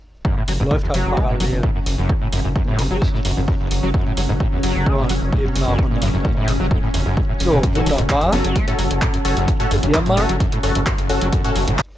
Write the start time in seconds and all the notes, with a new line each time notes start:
0.25 F#2 F#3 C#4, kick
0.37 A2
0.48 F#1 F#3, open hi-hat
0.60 F#1 G#2
0.71 A2, kick
0.83 E2
0.94 F#1 F#3, open hi-hat
1.06 F#1
1.17 A3, kick
1.29 A2
1.40 F#1 F#3, open hi-hat
1.52 F#1
1.63 A2, kick
1.75 F#2
1.86 F#1, open hi-hat
1.98 F#1 F#2
2.09 E2, kick
2.21 A2
2.33 F#1 F#2, open hi-hat
2.44 F#1 F#2
2.56 F#2, kick
2.68 A2
2.79 F#1 C#3, open hi-hat
2.91 F#1 F#3
3.02 F#2, kick
3.14 A2
3.25 F#1 F#2, open hi-hat
3.37 F#1 F#2
3.48 F#2, kick
3.60 F#1
3.71 F#1, open hi-hat
3.83 F#1 F#3
3.94 F#2, kick
4.06 A2
4.17 F#1 F#3, open hi-hat
4.29 F#1 G#2
4.40 A2, kick
4.52 E2
4.63 F#1 F#3, open hi-hat
4.75 F#1
4.86 A3, kick
4.98 A2
5.09 F#1 F#3, open hi-hat
5.21 F#1
5.33 A2, kick
5.45 F#2
5.56 F#1, open hi-hat
5.68 F#1 F#2
5.79 E2, kick
5.91 A2
6.02 F#1 F#2, open hi-hat
6.14 F#1 F#2
6.25 F#2, kick
6.37 A2
6.48 F#1 C#3, open hi-hat
6.60 F#1 F#3
6.71 F#2, kick
6.83 A2
6.94 F#1 E2, open hi-hat
7.06 F#1 F#2
7.17 G#2, kick
7.29 A2
7.40 F#1, open hi-hat
7.52 F#1 B2
7.63 F#2, kick, closed hi-hat
7.75 A2 C#4 F#4 A4, closed hi-hat
7.86 F#1 F#3, open hi-hat
7.98 F#1 G#2, closed hi-hat
8.09 A2, kick, clap, closed hi-hat
8.21 E2, closed hi-hat
8.32 F#1 F#3 C#4 F#4 A4, open hi-hat
8.44 F#1, closed hi-hat
8.56 A3, kick, closed hi-hat
8.68 A2 C#4 F#4 A4, closed hi-hat
8.79 F#1 F#3, open hi-hat
8.91 F#1, closed hi-hat
9.02 A2, kick, clap, closed hi-hat
9.14 F#2, closed hi-hat
9.25 F#1 C#4 F#4 A4, open hi-hat
9.37 F#1 F#2, closed hi-hat
9.48 E2, kick, closed hi-hat
9.60 A2 C#4 F#4 A4, closed hi-hat
9.71 F#1 F#2, open hi-hat
9.83 F#1 F#2, closed hi-hat
9.94 F#2, kick, clap, closed hi-hat
10.06 A2, closed hi-hat
10.17 F#1 C#3 C#4 F#4 A4, open hi-hat
10.29 F#1 F#3, closed hi-hat
10.40 F#2, kick, closed hi-hat
10.52 A2, closed hi-hat
10.63 F#1 F#2 C#4 F#4 A4, open hi-hat
10.75 F#1 F#2, closed hi-hat
10.86 F#2, kick, clap, closed hi-hat
10.98 F#1, closed hi-hat
11.09 F#1 C#4 F#4 A4, open hi-hat
11.21 F#1 F#3, closed hi-hat
11.33 F#2, kick, closed hi-hat, riser
11.44 A2 C#4 F#4 A4, closed hi-hat
11.56 F#1 F#3, open hi-hat
11.68 F#1 G#2, closed hi-hat
11.79 A2, kick, clap, closed hi-hat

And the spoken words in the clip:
Ja, läuft halt parallel. Ne, ihr müsst nur eben nach und nach dann reintun. So, wunderbar. Probier mal.